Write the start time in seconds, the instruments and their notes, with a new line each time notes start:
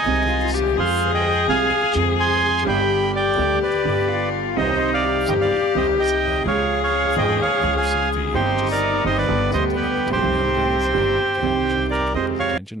Already playing: cello D#4, bandoneon D#5 G#5
0.05 upright bass C2, upright piano C2 C3 D#3 G#3 C4 G#4, string section C4 D#4 G#4
0.30 cello F4
0.54 cello G4
0.75 upright piano F2 F3 G#3 C4, upright bass F2, string section C4 F4 G#4, cello G#4, bandoneon C5
0.79 upright piano G#4, bandoneon F5
1.14 bandoneon D#5 G5
1.48 upright bass C2, upright piano C2 C3 F3 G#3 C4 G#4, string section C4 F4 G#4, bandoneon F5 G#5
1.94 upright bass F2, upright piano F2 F3 G#3 C4 G#4, string section C4 F4 G#4
2.20 bandoneon G#5 C6
2.64 upright piano G1 G2 D3 G3 B3 G4, upright bass G1, string section B3 D4 G4, cello G4
2.68 bandoneon G5 B5
3.13 cello G4, bandoneon D5 G5
3.37 upright piano D2 D3 G3 B3 G4, upright bass D2, string section B3 D4 G4
3.63 bandoneon B4 D5
3.83 upright bass G1, upright piano G1 G2 D3 G3 B3, string section B3 D4 G4
3.87 upright piano G4
4.08 cello F4
4.54 upright bass C2, upright piano C2 C3 D#3 G3 C4, string section C4 D#4 G4, cello D#4, bandoneon D#5
4.59 upright piano G4, bandoneon C5
4.94 bandoneon D5 F5
5.04 cello G4
5.28 upright bass G1, upright piano G1 G2 D#3 G3 C4 G4, string section C4 D#4 G4, bandoneon D#5 G5
5.41 bandoneon D5 F5
5.74 upright bass C2, upright piano C2 C3 D#3 G3 C4, string section C4 D#4 G4, bandoneon C5 D#5
5.78 upright piano G4
6.00 bandoneon D#5 G5
6.44 upright bass C#2, upright piano C#2 C#3 F3 G#3 C#4 G#4, string section C#4 F4 G#4, cello G#4, bandoneon C#5 F5
6.83 bandoneon C#5 F5
7.16 upright bass G#1, upright piano G#1 G#2 F3 G#3 C#4 G#4, string section C#4 F4 G#4, bandoneon D#5 G5
7.42 bandoneon C#5 F5
7.61 upright piano C#2 C#3 F3 G#3 C#4 G#4, upright bass C#2, string section C#4 F4 G#4
7.77 bandoneon F5 G#5
8.33 upright bass G1, upright piano G1 G2 D#3 G3 C4, string section C4 D#4 G4, cello D#4, bandoneon G4 C5
8.37 upright piano G4
8.71 bandoneon A#4 D5
9.04 upright piano G1 G2 D#3 G3 C4 G4, upright bass G1, string section C4 D#4 G4, bandoneon C5 D#5
9.18 bandoneon B4 D5
9.27 upright bass G1, upright piano G1 G2 D3 G3 B3 G4, cello B3, string section B3 D4 G4
9.50 upright piano D2 D3 G3 B3, upright bass D2, string section B3 D4 G4, bandoneon C5 D#5
9.54 upright piano G4
9.76 bandoneon G4 B4
10.06 upright piano A1, upright bass A1
10.11 upright piano A#1, upright bass A#1, bandoneon G4 C5
10.16 upright piano B1 D#3, upright bass B1
10.21 upright piano C2 C3 G3 C4 G4, upright bass C2, cello C4, string section C4 D#4 G4
10.93 upright piano G1 G2 D#3 G3 C4 G4, upright bass G1, string section C4 D#4 G4
11.40 upright piano C2 C3 D#3 G3 C4, upright bass C2, string section C4 D#4 G4
11.44 upright piano G4
11.90 bandoneon A#4 D5
12.12 upright bass F2, upright piano F2 C3 F3 G#3 G4, string section G#3 F4 G4, cello C4, bandoneon C5 D#5
12.39 bandoneon C#5 F5